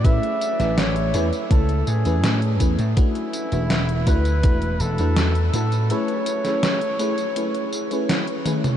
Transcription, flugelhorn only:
\new Staff \with { instrumentName = "Flugelhorn" } { \time 4/4 \key a \major \tempo 4 = 82 e''4 cis''8 r8 a'8 gis'4 r8 | e'4. b'4 a'4 a'8 | cis''2. r4 | }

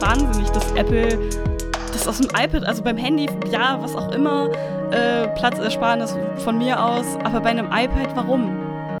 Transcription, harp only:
\new Staff \with { instrumentName = "Harp" } { \clef bass \time 4/4 \key fis \mixolydian \tempo 4 = 107 r1 | dis16 r16 fis16 dis'16 cis'16 dis16 r16 fis16 dis'16 cis'16 dis16 r16 fis16 dis'16 cis'16 dis16 | r16 fis16 dis'16 cis'16 dis16 r16 fis16 dis'16 cis'16 dis16 r16 fis16 dis'16 cis'16 dis16 r16 | fis16 dis'16 cis'16 dis16 r16 fis16 dis'16 cis'16 dis16 r16 fis16 dis'16 cis'16 dis16 r16 fis16 | }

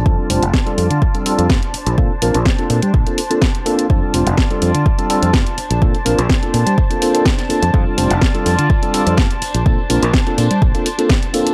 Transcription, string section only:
\new Staff \with { instrumentName = "String section" } { \time 4/4 \key bes \lydian \tempo 4 = 125 << { a''1~ | a''1 | a''1~ | a''1~ |
a''1~ | a''1 | } \\ { <f' d''>2.~ <f' d''>8 <d' c''>8~ | <d' c''>1 | <f' d''>2.~ <f' d''>8 <d' c''>8~ | <d' c''>1 |
<f' d''>2.~ <f' d''>8 <d' c''>8~ | <d' c''>1 | } >> }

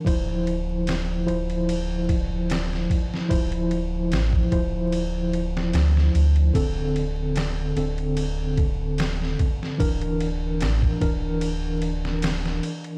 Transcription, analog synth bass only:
\new Staff \with { instrumentName = "Analog synth bass" } { \clef bass \time 4/4 \key d \minor \tempo 4 = 74 d,,4. d,,2 r8 | d,,4 a,,8 d,,4. d,8 d,8 | d,,4. d,,2 r8 | d,,4 a,,8 d,,2 r8 | }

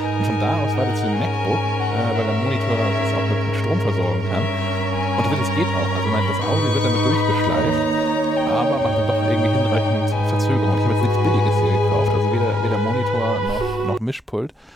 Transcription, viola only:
\new Staff \with { instrumentName = "Viola" } { \time 12/8 \key gis \minor \tempo 4. = 54 dis'4. cis'1~ cis'8 | des'2. dis'2. | dis'4. dis'4 fis'8 gis'4 ais'8 b'4 fis'8 | }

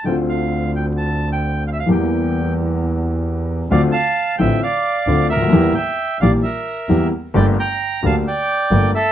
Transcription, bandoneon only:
\new Staff \with { instrumentName = "Bandoneon" } { \time 4/4 \key d \minor \tempo 4 = 132 g''8 f''4 g''8 a''8. g''8. f''32 e''32 f''16 | g''4. r2 r8 | <d'' f''>8 <f'' a''>4 <e'' g''>8 <d'' f''>4. <bes' e''>8~ | <bes' e''>8 <e'' g''>4 <d'' f''>8 <bes' e''>4. r8 |
<d'' g''>8 <g'' bes''>4 <f'' a''>8 <d'' g''>4. <a' e''>8 | }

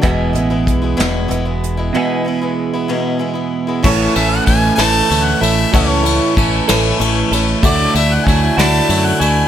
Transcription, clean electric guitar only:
\new Staff \with { instrumentName = "Clean electric guitar" } { \time 6/8 \key a \major \tempo 4. = 63 <e, b, e gis b gis'>2. | <e, b, e gis b gis'>2. | <a, e a cis' a'>8 <a cis' a'>8 <e a cis' a'>8 <a, e a cis' a'>4 <a cis' a'>8 | <a, e a cis' a'>8 <a cis' a'>8 <e a cis' a'>8 <a, e a cis' a'>4 <a cis' a'>8 |
<d a e' fis'>8 <a e' fis'>8 <d a e' fis'>8 <d a e' fis'>4 <a e' fis'>8 | }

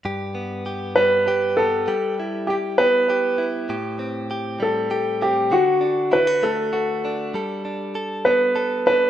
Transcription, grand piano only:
\new Staff \with { instrumentName = "Grand piano" } { \time 6/8 \key g \major \tempo 4. = 66 r4. b'4 a'8~ | a'8 r8 g'8 b'4 r8 | r4. a'4 g'8 | fis'4 b'8 a'4 r8 |
r4. b'4 b'8 | }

